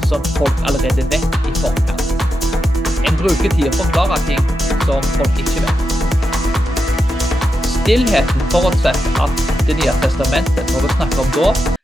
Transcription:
Already playing: E3 B3 E4 E5 B5, downlifter
0.03 kick, closed hi-hat, shaker
0.14 B1 E4, closed hi-hat, high bongo, shaker
0.24 B1 E3, open hi-hat, shaker
0.35 B1, closed hi-hat, high bongo, shaker
0.46 E4, kick, clap, closed hi-hat, shaker
0.57 E1 E3, closed hi-hat, shaker
0.67 E1, open hi-hat, high bongo, shaker
0.79 E1 E4, closed hi-hat, shaker
0.90 E3, kick, closed hi-hat, high bongo, shaker
1.01 E1, closed hi-hat, shaker
1.11 E1 E4, open hi-hat, shaker
1.22 E1 E3, closed hi-hat, high bongo, shaker
1.33 kick, clap, closed hi-hat, shaker
1.44 E1 E4, closed hi-hat, high bongo
1.55 E1 E3, open hi-hat, shaker
1.66 E1, closed hi-hat, shaker
1.77 E4, kick, closed hi-hat, high bongo, shaker
1.87 E1 E3, closed hi-hat, shaker
1.98 E1, open hi-hat, high bongo, shaker
2.09 E1 E4, closed hi-hat, shaker
2.20 E3, kick, clap, closed hi-hat, shaker
2.31 E1, closed hi-hat, high bongo, shaker
2.41 E1 E4, open hi-hat, shaker
2.53 D1 E3, closed hi-hat, high bongo, shaker
2.64 kick, closed hi-hat, shaker
2.75 F#1 E4, closed hi-hat, shaker
2.85 F#1 E3, clap, open hi-hat, high bongo, shaker
2.96 F#1, closed hi-hat, shaker
3.07 E4, kick, clap, closed hi-hat, high bongo, shaker
3.18 A1 E3, closed hi-hat
3.29 A1, open hi-hat, shaker
3.40 A1 E4, closed hi-hat, high bongo, shaker
3.51 E3, kick, closed hi-hat, shaker
3.61 B1, closed hi-hat, high bongo, shaker
3.72 B1 E4, open hi-hat, shaker
3.83 B1 E3, closed hi-hat, shaker
3.94 kick, clap, closed hi-hat, high bongo, shaker
4.05 E1 E4, closed hi-hat, shaker
4.16 E1 E3, open hi-hat, high bongo, shaker
4.27 E1, closed hi-hat, shaker
4.38 E4, kick, clap, closed hi-hat, shaker
4.49 E1 E3, closed hi-hat, high bongo, shaker
4.59 E1, open hi-hat, shaker
4.70 E1 G3, closed hi-hat, high bongo, shaker
4.81 E3, kick, clap, closed hi-hat, shaker
4.92 E1, closed hi-hat
5.03 E1 E3, open hi-hat, high bongo, shaker
5.13 E1 D3, closed hi-hat, shaker
5.24 E3, kick, closed hi-hat, ride, shaker
5.35 E1 E3, closed hi-hat, shaker
5.46 E1 E4, open hi-hat, ride, high bongo, shaker
5.57 E1 E3, closed hi-hat, shaker
5.67 E3, kick, clap, closed hi-hat, ride, high bongo, shaker
5.79 E1 E4, closed hi-hat, shaker
5.89 E1 E3, open hi-hat, ride, shaker
6.01 D1 E3, closed hi-hat, high bongo, shaker
6.11 E4, kick, closed hi-hat, ride, shaker
6.22 F#1 E3, closed hi-hat, high bongo, shaker
6.33 F#1 E3, clap, open hi-hat, ride, shaker
6.44 F#1 E4, closed hi-hat, shaker
6.55 E3, kick, clap, closed hi-hat, ride, high bongo, shaker
6.66 A1 E3, closed hi-hat
6.77 A1 E4, open hi-hat, ride, high bongo, shaker
6.88 A1 E3, closed hi-hat, shaker
6.98 E3, kick, closed hi-hat, ride, shaker
7.09 B1 E4, closed hi-hat, high bongo, shaker
7.20 B1 E3, open hi-hat, ride, shaker
7.31 B1 E3, closed hi-hat, high bongo, shaker
7.42 E4, kick, clap, closed hi-hat, ride, shaker
7.52 E1 E3, closed hi-hat, shaker
7.63 E1 E3, open hi-hat, ride, high bongo, shaker
7.75 E1 E4, closed hi-hat, shaker
7.85 E3, kick, closed hi-hat, ride, high bongo, shaker
7.96 E1 E3, closed hi-hat, shaker
8.07 E1 E4, open hi-hat, ride, shaker
8.18 E1 E3, closed hi-hat, high bongo, shaker
8.29 kick, clap, closed hi-hat, ride, shaker
8.40 E1 E4, closed hi-hat, high bongo
8.50 E1 E3, open hi-hat, ride, shaker
8.62 E1 E3, closed hi-hat, shaker
8.72 E4, kick, closed hi-hat, ride, high bongo, shaker
8.83 E1 E3, closed hi-hat, shaker
8.94 E1 E3, open hi-hat, ride, high bongo, shaker
9.05 E1 E4, closed hi-hat, shaker
9.16 E3, kick, clap, closed hi-hat, ride, shaker
9.27 E1 E3, closed hi-hat, high bongo, shaker
9.37 E1 E4, open hi-hat, ride, shaker
9.48 D1 E3, closed hi-hat, high bongo, shaker
9.59 E3, kick, closed hi-hat, ride, shaker
9.70 F#1 E4, closed hi-hat, shaker
9.81 F#1 E3, clap, open hi-hat, ride, high bongo, shaker
9.92 F#1 E3, closed hi-hat, shaker
10.03 E4, kick, clap, closed hi-hat, ride, high bongo, shaker
10.14 A1 E3, closed hi-hat
10.24 A1 E3, open hi-hat, ride, shaker
10.35 A1 E4, closed hi-hat, high bongo, shaker
10.46 E3, kick, closed hi-hat, ride, shaker
10.57 B1 E3, closed hi-hat, high bongo, shaker
10.68 B1 E4, open hi-hat, ride, shaker
10.79 B1 E3, closed hi-hat, shaker
10.90 E3, kick, clap, closed hi-hat, ride, high bongo, shaker
11.01 E1 E4, closed hi-hat, shaker
11.12 E1 E3, open hi-hat, ride, high bongo, shaker
11.22 E1 E3, closed hi-hat, shaker
11.33 E4, clap, closed hi-hat, ride, shaker
11.43 E1 E3, closed hi-hat, high bongo, shaker
11.55 E1, open hi-hat, ride, shaker
11.66 E1 E3, high bongo, shaker

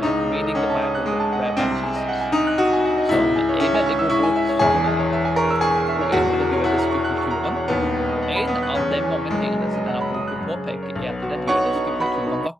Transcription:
0.03 C#2 D#4
0.17 C#3
0.31 A4
0.44 D#5
0.55 C#4 F#5
0.70 A5
0.82 D#6
0.95 F#6
1.06 G#3 D#6
1.20 A5
1.33 F#5
1.45 D#5
1.57 C2 C4
1.71 C3
1.83 G#4
1.96 D#5
2.09 F#5
2.21 G#5
2.32 D#4 D#6
2.47 F#6
2.58 F#4 D#6
2.73 G#5
2.85 F#5
2.98 D#5
3.09 C#2 E4
3.24 G#2
3.36 G#4
3.49 C#5
3.60 C#4 E5
3.74 G#5
3.86 C#6
3.99 E6
4.09 E4 C#6
4.23 G#5
4.36 E5
4.49 C#5
4.59 E1 E2 G#4
4.74 E3
4.87 G#4
4.99 C#5
5.13 E5
5.25 G#5
5.36 A#4 C#6
5.50 E6
5.61 G#4 C#6
5.75 G#5
5.88 E5
6.01 C#5
6.12 E1 E2 F#4
6.26 E3
6.39 A#4
6.53 C#5
6.64 E4 F#5
6.78 A#5
6.91 C#6
7.04 F#6
7.18 C#6
7.30 A#5
7.44 F#5
7.56 C#5
7.68 D#1 D#2 B3
7.82 D#3
7.96 B4
8.09 D#5
8.22 F#5
8.36 B5
8.47 B3 D#6
8.63 F#6
8.75 E2 C#4
8.90 E3
9.04 G#4
9.18 C#5
9.30 F#1 F#2 G#3
9.45 F#3
9.60 B4
9.74 D#5
9.86 F#3 F#5
10.01 B5
10.14 D#6
10.28 F#6
10.41 F#2
10.55 C#3
10.68 A#4
10.82 C#5
10.96 B1
11.09 B3
11.22 F#4
11.36 B3
11.48 D#4 C#5 F#5 C#6
11.63 B3
11.75 D#4
11.89 B3
12.00 F#4 B4 F#5 B5
12.15 B3
12.27 D#4
12.41 B3

